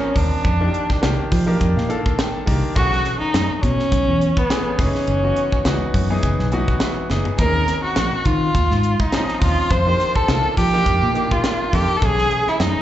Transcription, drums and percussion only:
0.16 kick medium
0.16 open hi-hat medium
0.45 kick medium
0.45 closed hi-hat medium
0.74 closed hi-hat soft
0.90 kick medium
0.90 snare soft
1.03 snare medium
1.03 closed hi-hat medium
1.32 kick medium
1.32 open hi-hat medium
1.61 kick medium
1.61 closed hi-hat medium
1.78 snare soft
1.90 closed hi-hat medium
2.06 kick medium
2.19 snare loud
2.19 closed hi-hat medium
2.47 kick medium
2.47 open hi-hat medium
2.76 kick loud
2.76 closed hi-hat medium
2.93 snare soft
3.05 snare soft
3.05 closed hi-hat medium
3.34 snare loud
3.34 closed hi-hat medium
3.63 kick medium
3.63 closed hi-hat medium
3.79 snare soft
3.92 kick medium
3.92 closed hi-hat medium
4.21 closed hi-hat medium
4.37 kick medium
4.50 snare loud
4.50 closed hi-hat medium
4.79 kick loud
4.79 open hi-hat medium
4.95 snare soft
5.07 closed hi-hat medium
5.36 closed hi-hat soft
5.52 kick medium
5.65 snare loud
5.65 closed hi-hat medium
5.94 kick medium
5.94 open hi-hat medium
6.23 kick medium
6.23 closed hi-hat medium
6.39 snare soft
6.52 closed hi-hat medium
6.68 kick medium
6.80 snare loud
6.80 closed hi-hat medium
7.10 snare medium
7.25 floor tom medium
7.38 kick loud
7.38 closed hi-hat medium
7.68 snare soft
7.68 closed hi-hat medium
7.96 snare loud
7.96 closed hi-hat medium
8.25 kick medium
8.25 closed hi-hat medium
8.55 kick medium
8.55 closed hi-hat medium
8.71 snare soft
8.83 closed hi-hat medium
9.00 kick medium
9.12 snare medium
9.12 closed hi-hat medium
9.29 snare soft
9.42 kick medium
9.42 open hi-hat medium
9.71 kick medium
9.71 closed hi-hat medium
10.00 snare soft
10.00 closed hi-hat soft
10.16 kick medium
10.28 snare loud
10.28 closed hi-hat medium
10.57 kick medium
10.57 open hi-hat medium
10.74 snare soft
10.86 kick medium
10.86 closed hi-hat medium
11.15 closed hi-hat medium
11.31 kick medium
11.44 snare loud
11.44 closed hi-hat medium
11.73 kick medium
11.73 open hi-hat medium
12.02 kick loud
12.02 closed hi-hat medium
12.18 snare soft
12.31 closed hi-hat medium
12.47 snare soft
12.60 snare loud
12.60 closed hi-hat medium

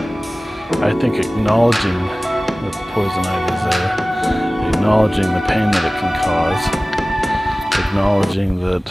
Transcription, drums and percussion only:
0.23 open hi-hat medium
0.73 kick loud
0.73 closed hi-hat medium
1.23 closed hi-hat medium
1.48 kick medium
1.73 clap loud
1.73 closed hi-hat medium
2.23 closed hi-hat medium
2.48 kick loud
2.73 closed hi-hat medium
3.24 closed hi-hat medium
3.48 kick loud
3.72 clap loud
3.72 closed hi-hat medium
3.98 kick medium
4.24 closed hi-hat medium
4.73 kick loud
4.73 closed hi-hat medium
5.23 closed hi-hat medium
5.48 kick medium
5.73 clap loud
5.73 closed hi-hat medium
6.23 closed hi-hat medium
6.73 kick medium
6.73 closed hi-hat medium
6.98 kick loud
7.23 kick loud
7.23 closed hi-hat medium
7.73 clap loud
7.73 closed hi-hat medium
8.23 kick loud
8.23 open hi-hat medium

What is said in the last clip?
I think acknowledging that the poison ivy is there acknowledging the pain that it can cause, acknowledging that